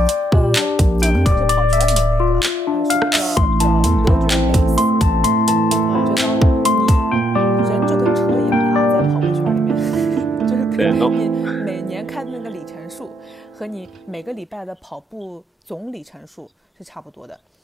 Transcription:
Already playing: tine electric piano D5 G5
0.09 closed hi-hat
0.32 808-style bass A#2, tine electric piano G4, kick
0.56 tine electric piano D4, clap, closed hi-hat
0.79 808-style bass A#1, tine electric piano A#3, kick, closed hi-hat
1.02 tine electric piano G5, closed hi-hat
1.14 808-style bass F2
1.26 808-style bass D1, tine electric piano D5, kick, closed hi-hat
1.49 tine electric piano D5, closed hi-hat
1.73 tine electric piano E5, closed hi-hat
1.81 closed hi-hat
1.88 closed hi-hat
1.96 closed hi-hat
2.20 tine electric piano F4
2.43 clap, closed hi-hat
2.67 tine electric piano D4
2.90 tine electric piano F5, closed hi-hat
3.02 cross-stick
3.13 tine electric piano E5, clap, open hi-hat
3.37 808-style bass A1, felt piano A2, tine electric piano C6, kick, closed hi-hat
3.60 felt piano E3, tine electric piano A5, closed hi-hat
3.84 808-style bass E2, felt piano A3, closed hi-hat
3.95 808-style bass A1
4.07 808-style bass A1, felt piano C4, tine electric piano E4, kick
4.30 tine electric piano C4, felt piano E4, clap, closed hi-hat
4.42 808-style bass A#1
4.54 808-style bass A1, tine electric piano A3, felt piano C4, kick, closed hi-hat
4.78 felt piano A3, tine electric piano C6, closed hi-hat
5.01 808-style bass A1, tine electric piano A5, kick, closed hi-hat
5.24 felt piano A2, tine electric piano C6, closed hi-hat
5.48 felt piano E3, tine electric piano A5, closed hi-hat
5.71 felt piano A3, closed hi-hat
5.95 felt piano C4, tine electric piano E4
6.18 tine electric piano C4, felt piano E4, clap, closed hi-hat
6.41 tine electric piano A3, felt piano C4, kick
6.65 felt piano A3, tine electric piano C6, closed hi-hat
6.88 tine electric piano A5, kick, closed hi-hat
7.11 felt piano A#2, tine electric piano G5
7.35 felt piano G3, tine electric piano D5
7.59 felt piano A#3
7.82 felt piano D4, tine electric piano G4
8.06 tine electric piano D4, felt piano F4
8.29 tine electric piano A#3, felt piano D4
8.52 felt piano A#3, tine electric piano G5
8.76 tine electric piano D5
8.99 felt piano D3
9.23 felt piano F3
9.46 felt piano A3
9.70 felt piano D4
9.93 felt piano E4
10.17 felt piano D4
10.40 felt piano A3
10.81 felt piano E3
10.85 felt piano A3 C4
10.93 felt piano E4

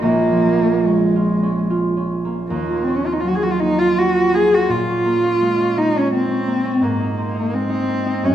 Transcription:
Already playing: harp G#3 A#3
0.01 harp A#1, cello A#3
0.31 harp F3
0.60 harp A#3
0.86 cello G#3, harp C#4
1.16 harp F4
1.43 harp C#4
1.70 harp F4
1.97 harp C#4
2.25 harp A#3
2.49 harp D#2, cello A#3
2.69 harp F4
2.84 cello C4, harp C#4
2.96 cello C#4
3.05 harp F4, cello F4
3.13 cello D#4
3.20 harp F#3, cello F4
3.28 cello F#4
3.35 cello G#4
3.42 harp F4, cello F#4
3.51 cello F4
3.60 harp A#3, cello D#4
3.79 cello F4, harp F4
3.97 harp C#4, cello F#4
4.15 harp F4
4.32 harp A#3, cello G#4
4.52 harp F4, cello F#4
4.69 harp A#2, cello F4
4.88 harp C#4
5.05 harp A#3
5.23 harp C#4
5.42 harp G#3
5.60 harp C#4
5.76 harp A#3, cello D#4
5.95 harp C#4, cello C#4
6.13 harp A#3, cello C4
6.30 harp C#4
6.48 harp A#3
6.65 harp C#4
6.81 harp G#2, cello A#3
7.00 harp D#4
7.18 harp C4
7.34 harp D#4
7.53 harp G#3, cello C4
7.69 harp D#4
7.88 harp A#3
8.06 harp D#4
8.23 harp F#2, cello C#4

